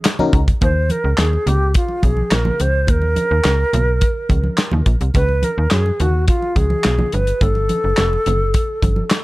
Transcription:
0.05 snare loud
0.05 clap medium
0.05 closed hi-hat loud
0.05 muted conga soft
0.19 0.40 C#4 loud
0.19 0.40 D#4 loud
0.19 0.40 F#4 medium
0.19 0.41 A#4 loud
0.19 high conga medium
0.19 low conga medium
0.33 0.53 C#2 medium
0.33 kick loud
0.33 closed hi-hat medium
0.48 kick loud
0.48 closed hi-hat medium
0.61 0.91 D#2 loud
0.61 0.93 C5 loud
0.61 kick loud
0.61 closed hi-hat medium
0.61 low conga medium
0.89 1.21 A#4 medium
0.89 closed hi-hat medium
0.89 high conga medium
1.04 1.14 C#2 medium
1.18 1.38 D#2 medium
1.18 1.49 G#4 medium
1.18 snare medium
1.18 clap medium
1.18 closed hi-hat medium
1.33 muted conga soft
1.47 1.76 C#2 loud
1.47 1.75 G4 medium
1.47 closed hi-hat medium
1.47 low conga medium
1.74 2.06 F4 medium
1.74 kick loud
1.74 closed hi-hat loud
1.88 muted conga soft
2.03 2.23 B1 medium
2.03 2.35 G#4 medium
2.03 kick medium
2.03 closed hi-hat medium
2.03 high conga medium
2.17 high conga medium
2.31 2.51 A#1 medium
2.31 2.63 A#4 medium
2.31 snare loud
2.31 clap medium
2.31 closed hi-hat loud
2.45 muted conga soft
2.45 high conga medium
2.45 low conga medium
2.60 2.90 C#2 medium
2.60 2.91 C5 medium
2.60 closed hi-hat medium
2.60 high conga soft
2.87 3.18 D#2 loud
2.87 4.87 A#4 loud
2.87 kick loud
2.87 closed hi-hat loud
2.87 low conga medium
3.02 muted conga soft
3.16 closed hi-hat medium
3.16 high conga medium
3.31 3.41 D#2 medium
3.44 3.65 C#2 medium
3.44 snare medium
3.44 clap medium
3.44 closed hi-hat medium
3.44 muted conga soft
3.73 4.03 B1 loud
3.73 closed hi-hat medium
3.73 low conga medium
4.01 kick loud
4.01 closed hi-hat medium
4.01 muted conga soft
4.29 4.49 C#2 medium
4.29 kick medium
4.29 closed hi-hat medium
4.29 high conga medium
4.43 high conga medium
4.57 snare loud
4.57 clap medium
4.57 closed hi-hat loud
4.57 muted conga soft
4.72 4.82 D#2 medium
4.72 high conga medium
4.72 low conga medium
4.86 4.96 A#1 medium
4.86 kick medium
4.86 closed hi-hat medium
4.86 high conga soft
5.01 5.11 C2 medium
5.01 closed hi-hat soft
5.14 5.44 C#2 loud
5.14 5.46 B4 loud
5.14 kick loud
5.14 closed hi-hat medium
5.14 muted conga soft
5.14 low conga medium
5.28 muted conga soft
5.42 5.74 A#4 loud
5.42 closed hi-hat medium
5.42 high conga medium
5.58 5.67 D#2 medium
5.71 5.91 F#2 medium
5.71 6.02 G#4 medium
5.71 snare medium
5.71 clap medium
5.71 closed hi-hat medium
5.86 muted conga soft
6.00 6.29 D#2 medium
6.00 6.28 F#4 loud
6.00 closed hi-hat medium
6.00 low conga medium
6.28 6.58 F4 medium
6.28 kick loud
6.28 closed hi-hat loud
6.28 muted conga soft
6.42 muted conga soft
6.56 6.76 C#2 medium
6.56 7.15 G#4 medium
6.56 kick medium
6.56 closed hi-hat medium
6.56 high conga medium
6.70 high conga medium
6.84 7.05 B1 medium
6.84 snare loud
6.84 clap medium
6.84 closed hi-hat medium
6.99 muted conga soft
6.99 high conga medium
6.99 low conga medium
7.12 7.33 G1 medium
7.12 7.44 B4 medium
7.12 closed hi-hat medium
7.12 high conga soft
7.27 closed hi-hat soft
7.41 7.71 G1 loud
7.41 9.24 A4 loud
7.41 kick loud
7.41 closed hi-hat medium
7.41 muted conga soft
7.41 low conga medium
7.55 muted conga soft
7.69 closed hi-hat medium
7.69 high conga medium
7.84 7.94 F#1 medium
7.97 8.18 F1 loud
7.97 snare medium
7.97 clap medium
7.97 closed hi-hat medium
7.97 muted conga soft
8.13 muted conga soft
8.26 8.56 F#1 medium
8.26 closed hi-hat medium
8.26 low conga medium
8.54 kick loud
8.54 closed hi-hat loud
8.54 muted conga soft
8.82 9.02 G1 medium
8.82 kick medium
8.82 closed hi-hat medium
8.82 high conga medium
8.96 high conga medium
9.10 snare loud
9.10 clap medium
9.10 closed hi-hat loud

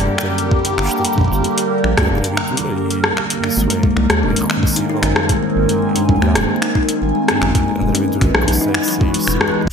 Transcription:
0.00 3.57 D3 medium
0.00 3.57 G3 medium
0.00 7.81 A#3 medium
0.00 3.57 G4 medium
0.00 7.81 A#4 medium
0.18 finger snap medium
0.38 closed hi-hat medium
0.51 kick loud
0.65 closed hi-hat medium
0.78 0.89 G1 loud
0.78 finger snap medium
1.05 closed hi-hat medium
1.18 kick medium
1.21 kick medium
1.24 kick medium
1.28 1.42 G1 medium
1.28 kick medium
1.44 closed hi-hat medium
1.58 closed hi-hat medium
1.84 1.95 A#1 medium
1.84 finger snap soft
1.98 2.12 D2 loud
1.98 finger snap soft
1.98 kick loud
1.98 cross-stick loud
1.98 closed hi-hat medium
2.11 2.22 F1 medium
2.24 closed hi-hat medium
2.37 finger snap medium
2.57 closed hi-hat medium
2.90 closed hi-hat medium
3.04 cross-stick loud
3.17 finger snap medium
3.30 closed hi-hat medium
3.44 finger snap soft
3.57 3.68 G#1 loud
3.57 7.81 D#3 medium
3.57 3.64 G#3 medium
3.70 closed hi-hat loud
3.83 3.91 G#3 medium
3.83 kick loud
3.97 4.07 C2 medium
3.97 4.04 G#3 medium
3.97 finger snap soft
4.10 4.25 D#2 medium
4.10 4.14 G#3 medium
4.10 7.81 C4 medium
4.10 cross-stick loud
4.10 closed hi-hat medium
4.19 9.51 G#5 medium
4.23 4.34 D#1 medium
4.23 4.28 D4 medium
4.36 4.44 G#3 medium
4.36 closed hi-hat medium
4.50 finger snap medium
4.63 kick loud
4.76 4.84 D#4 medium
4.76 closed hi-hat medium
4.90 4.97 D#4 loud
5.03 5.14 G#1 medium
5.03 finger snap medium
5.03 closed hi-hat medium
5.16 5.24 G3 medium
5.16 cross-stick loud
5.29 5.37 G#3 medium
5.29 kick loud
5.29 closed hi-hat loud
5.43 5.50 G#3 medium
5.56 5.67 G#1 medium
5.69 5.77 G#3 medium
5.69 closed hi-hat medium
5.82 5.90 G#3 medium
5.96 6.00 G#3 medium
5.96 closed hi-hat medium
6.09 6.20 C2 medium
6.09 6.13 D4 medium
6.09 kick loud
6.22 6.37 D#2 medium
6.22 6.30 G#3 medium
6.22 finger snap soft
6.35 6.46 D#1 medium
6.35 cross-stick loud
6.35 closed hi-hat medium
6.62 6.70 D#4 medium
6.62 finger snap medium
6.62 closed hi-hat medium
6.75 6.83 D#4 loud
6.75 kick loud
6.89 closed hi-hat medium
7.02 7.13 G#1 medium
7.02 7.09 G3 medium
7.15 7.23 G#3 medium
7.28 7.36 G#3 medium
7.28 cross-stick loud
7.28 closed hi-hat medium
7.42 7.53 G#1 loud
7.42 finger snap medium
7.55 7.63 G#3 medium
7.55 kick loud
7.55 closed hi-hat medium
7.68 7.76 G#3 medium
7.81 7.92 E1 loud
7.81 9.68 E3 medium
7.81 7.86 G#3 medium
7.89 9.68 G#3 medium
7.89 9.68 B4 medium
7.95 9.68 B3 medium
7.95 7.99 C#4 medium
7.95 closed hi-hat loud
8.07 8.16 G#3 medium
8.07 9.68 F#4 medium
8.21 8.32 G#1 medium
8.21 finger snap soft
8.21 kick loud
8.21 closed hi-hat medium
8.35 8.45 B1 medium
8.35 cross-stick loud
8.48 8.59 B1 medium
8.48 8.55 D#4 medium
8.48 closed hi-hat loud
8.61 8.69 D#4 loud
8.74 finger snap medium
8.88 8.95 F#3 medium
8.88 closed hi-hat medium
9.01 9.09 G#3 medium
9.01 kick loud
9.14 9.22 G#3 medium
9.14 closed hi-hat medium
9.28 9.38 E1 medium
9.28 finger snap medium
9.41 9.48 G#3 medium
9.41 cross-stick loud
9.54 9.62 G#3 medium

